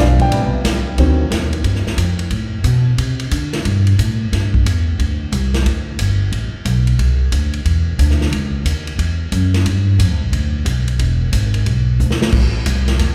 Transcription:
0.00 0.30 B1 loud
0.00 0.29 F3 medium
0.00 0.29 G#3 soft
0.00 0.29 D4 medium
0.00 0.21 F5 medium
0.19 0.52 G5 medium
0.19 kick medium
0.19 ride medium
0.31 0.51 A1 medium
0.31 0.56 C3 medium
0.31 0.57 G3 soft
0.31 0.57 B3 medium
0.31 kick soft
0.31 ride medium
0.53 muted upright bass stroke soft
0.64 0.97 C2 loud
0.64 kick soft
0.64 snare medium
0.64 hi-hat pedal medium
0.64 ride medium
0.98 1.30 D2 medium
0.98 1.23 D#3 medium
0.98 1.23 F#3 soft
0.98 1.24 C4 medium
0.98 kick soft
0.98 ride medium
1.30 1.63 D#2 loud
1.30 kick soft
1.30 snare medium
1.30 hi-hat pedal medium
1.30 ride medium
1.53 ride medium
1.64 1.84 G2 medium
1.64 kick soft
1.64 ride medium
1.75 snare soft
1.86 muted upright bass stroke soft
1.86 snare medium
1.97 2.30 F2 medium
1.97 kick soft
1.97 hi-hat pedal medium
1.97 ride medium
2.19 ride medium
2.30 2.63 A2 medium
2.30 kick soft
2.30 ride medium
2.64 2.97 B2 loud
2.64 kick soft
2.64 hi-hat pedal medium
2.64 ride medium
2.98 3.30 C3 medium
2.98 kick soft
2.98 ride medium
3.20 ride medium
3.31 3.64 D3 loud
3.31 kick soft
3.31 hi-hat pedal medium
3.31 ride medium
3.53 snare medium
3.53 ride medium
3.65 3.97 G2 medium
3.65 kick soft
3.65 ride medium
3.87 ride medium
3.99 4.31 A2 loud
3.99 kick soft
3.99 hi-hat pedal medium
3.99 ride medium
4.32 4.64 G2 medium
4.32 kick soft
4.32 snare soft
4.32 ride medium
4.54 kick medium
4.66 4.98 E2 loud
4.66 kick soft
4.66 hi-hat pedal medium
4.66 ride medium
4.99 5.31 D2 medium
4.99 kick soft
4.99 ride medium
5.32 5.64 C2 loud
5.32 kick soft
5.32 hi-hat pedal medium
5.32 ride medium
5.54 snare medium
5.54 ride medium
5.65 5.98 D2 medium
5.65 kick soft
5.65 ride medium
5.99 6.31 G1 medium
5.99 kick soft
5.99 hi-hat pedal medium
5.99 ride loud
6.32 6.52 A1 medium
6.32 kick soft
6.32 ride medium
6.54 muted upright bass stroke soft
6.65 6.98 B1 medium
6.65 kick soft
6.65 hi-hat pedal medium
6.65 ride medium
6.87 ride medium
6.99 7.31 C2 medium
6.99 kick soft
6.99 ride medium
7.32 7.64 D2 loud
7.32 kick soft
7.32 hi-hat pedal medium
7.32 ride medium
7.53 ride soft
7.65 7.98 E2 medium
7.65 kick soft
7.65 ride medium
7.99 8.31 D2 loud
7.99 kick soft
7.99 hi-hat pedal medium
7.99 ride medium
8.10 snare soft
8.21 snare medium
8.32 8.64 C#2 medium
8.32 kick soft
8.32 ride medium
8.65 8.98 D#2 loud
8.65 kick soft
8.65 hi-hat pedal medium
8.65 ride medium
8.87 ride medium
8.98 9.31 E2 medium
8.98 kick soft
8.98 ride medium
9.32 9.64 F#2 loud
9.32 kick soft
9.32 hi-hat pedal medium
9.32 ride medium
9.54 snare medium
9.54 ride medium
9.65 9.98 G2 loud
9.65 kick soft
9.65 ride medium
9.99 10.09 F2 loud
9.99 kick soft
9.99 hi-hat pedal medium
9.99 ride medium
10.09 10.20 D2 medium
10.21 10.32 B1 medium
10.32 10.65 D2 medium
10.32 kick soft
10.32 ride medium
10.65 10.98 B1 loud
10.65 kick soft
10.65 hi-hat pedal medium
10.65 ride medium
10.88 ride medium
10.99 11.32 E1 medium
10.99 kick soft
10.99 ride medium
11.32 11.65 G#1 medium
11.32 kick soft
11.32 hi-hat pedal medium
11.32 ride medium
11.54 ride medium
11.66 11.98 B1 medium
11.66 kick soft
11.66 ride medium
12.00 12.32 D2 loud
12.00 hi-hat pedal medium
12.11 snare medium
12.22 snare loud
12.32 12.65 A1 medium
12.32 kick medium
12.32 crash loud
12.66 12.99 C2 medium
12.66 kick soft
12.66 hi-hat pedal medium
12.66 ride medium
12.88 snare medium
12.88 ride medium
12.99 13.15 E2 medium
12.99 kick soft
12.99 snare soft
12.99 ride medium

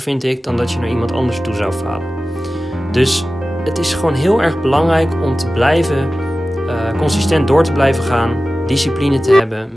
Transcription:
0.48 2.71 F2 soft
0.70 1.07 D#4 soft
0.90 1.64 G4 soft
1.09 1.46 D#4 soft
1.28 1.99 C5 soft
1.47 1.81 D#4 soft
1.66 2.34 G4 soft
1.83 2.16 D#4 soft
2.00 3.40 C5 soft
2.17 2.53 D#4 soft
2.35 3.04 G4 soft
2.55 3.22 D#4 soft
2.72 4.74 F2 soft
2.89 6.79 G#3 soft
3.05 3.74 G4 soft
3.23 3.58 D#4 soft
3.41 4.07 C5 soft
3.59 3.90 D#4 soft
3.75 4.40 G4 soft
3.91 4.23 D#4 soft
4.08 7.98 C5 soft
4.24 4.56 D#4 soft
4.42 5.10 G4 soft
4.57 4.91 D#4 soft
4.75 6.93 F2 soft
4.93 5.26 D#4 soft
5.11 5.82 G4 soft
5.27 5.64 D#4 soft
5.46 6.17 A#4 soft
5.65 6.00 D#4 soft
5.83 6.56 G4 soft
6.01 6.36 D#4 soft
6.19 7.67 A#4 soft
6.38 6.73 D#4 soft
6.57 7.30 G4 soft
6.75 7.49 D#4 soft
6.94 9.27 F2 soft
7.12 9.40 G#3 soft
7.31 8.05 G4 soft
7.50 7.84 D#4 soft
7.68 8.44 A#4 soft
7.86 8.23 D#4 soft
8.06 8.86 G4 soft
8.25 8.65 D#4 soft
8.46 9.30 A#4 soft
8.66 9.07 D#4 soft
8.88 9.31 G4 soft
9.08 9.40 D#4 soft
9.28 9.40 F2 soft
9.28 9.40 G4 soft

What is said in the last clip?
vind ik, dan dat je naar iemand anders toe zou falen. Dus het is gewoon heel erg belangrijk om te blijven uh, consistent door te blijven gaan, discipline te hebben